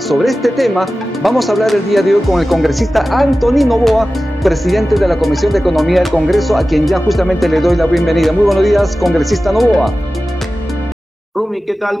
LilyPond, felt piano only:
\new Staff \with { instrumentName = "Felt piano" } { \time 4/4 \key c \dorian \tempo 4 = 110 a8 d'8 f'8 a8 d'8 f'8 a8 d'8 | c'8 d'8 ees'8 c'8 d'8 ees'8 c'8 d'8 | ees'8 c'8 d'8 ees'8 c'8 d'8 ees'8 c'8 | d'8 f'8 a8 d'8 f'8 a8 d'8 f'8 |
a8 d'8 f'8 a8 d'8 f'8 a8 d'8 | }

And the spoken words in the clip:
Sobre este tema, vamos a hablar el día de hoy con el congresista Antonino Boa, presidente de la Comisión de Economía del Congreso, a quien ya justamente le doy la bienvenida. Muy buenos días, congresista Novoa. Rumi, ¿qué tal?